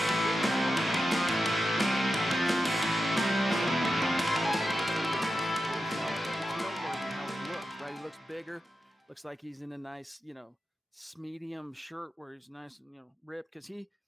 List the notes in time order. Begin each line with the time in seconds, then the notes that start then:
0.09 A1 A2 E3 A3, kick, crash
0.42 C2 C3 G3 C4, snare, crash
0.77 A1 A2 E3 A3, kick, crash
0.94 F2 F3 C4 F4, kick
1.11 snare, crash
1.28 A1 A2 E3 A3, kick
1.46 A1 A2 E3 A3, kick, crash
1.80 C2 C3 G3 C4, snare, crash
2.14 A1 A2 E3 A3, kick, crash
2.30 F2 F3 C4 F4, kick
2.48 snare, crash
2.65 A1 A2 E3 A3, kick, crash
2.82 A1 A2 E3 A3, kick, crash
3.15 C2 C3 G3 C4, snare, crash
3.50 A#1 A#2 F3 A#3, snare
3.67 E2 E3 B3 E4, high tom
3.84 A1 A2 E3 A3, mid tom
4.01 F2 F3 C4 F4, floor tom
4.18 A1 A2 E3 A3 C4 E4, kick, crash
4.26 C4 E4 C6, kick
4.34 A1 C4 E4 A#5, kick
4.42 C4 E4 G#5
4.49 C4 E4, ride bell
4.54 A1 C4 E4 A5, snare
4.60 E5
4.65 C4 E4 C5
4.69 A1 A2 E3 A3 C4 E4 A4, kick
4.78 C4 E4 A#4, kick
4.86 A1 C4 E4 C5, kick, ride bell
4.94 C4 E4 A#4, kick
5.01 C4 E4 A4, kick
5.09 C4 E4 G4, kick
5.17 A2 C4 E4
5.22 A1 E3 A3 C4 E4 A4, snare, ride bell
5.32 C4 E4
5.39 A1 C4 E4, kick
5.47 C4 E4
5.55 A1 A2 E3 A3 C4 E4, kick, ride bell
5.64 C4 E4, kick
5.71 A1 C4 E4, kick
5.77 C4 E4
5.85 C4 E4
5.90 A1 C4 E4, snare, ride bell
5.99 C4 E4 E5
6.06 A1 A2 E3 A3 C4 E4 D5, kick
6.16 C4 E4 B4, kick
6.24 A1 C4 E4 C5, kick, ride bell
6.32 C4 E4 E5, kick
6.39 C4 E4 A5, kick
6.47 C4 E4 C6, kick
6.54 C4 E4 D6
6.59 A1 A2 E3 A3 C4 C6, snare, ride bell
6.63 E4
6.69 C4 E4 A#5
6.76 B1 C4 E4 A5, kick
6.85 C4 E4 G5
6.93 C2 C3 G3 C4 E4 E5, kick, ride bell
7.00 C4 E4, kick
7.07 C2 C4 E4, kick
7.16 C4 E4
7.23 C4 E4
7.28 C2 C4, snare, ride bell
7.32 E4
7.39 C4 E4
7.45 C2 C3 G3 C4 E4, kick
7.54 C4 E4 D6, kick
7.62 C2 C4 E4 C6, kick, ride bell
7.69 C4 E4 A#5, kick
7.77 C4 E4 A5, kick
7.84 C4 E4 G#5, kick
7.91 C4 E4
7.96 C2 C3 G3 C4 E4 G5, snare, ride bell
8.05 C4 E4 E5
8.14 C2 C4 E4, kick
8.22 C4 E4
8.30 C2 C3 G3 C4 E4, kick, ride bell
8.38 C4 E4, kick
8.47 C2 C4 E4, kick
8.54 C4 E4 D6
8.61 C2 C4 E4 C6, ride bell
8.66 snare
8.70 C4 E4
8.77 C4 E4
8.83 C2 C3 G3 C4 E4, kick
8.91 C4 E4 A5, kick
8.99 C2 C4 E4 G5, kick, ride bell
9.07 C4 E4 F5, kick
9.15 C4 E4 E5, kick
9.22 C4 E4 D5, kick
9.29 C3 C4 E4
9.34 C2 G3 C4 E5, snare, ride bell
9.38 E4
9.45 C4 E4
9.51 C2 C4 E4, snare
9.60 C4 E4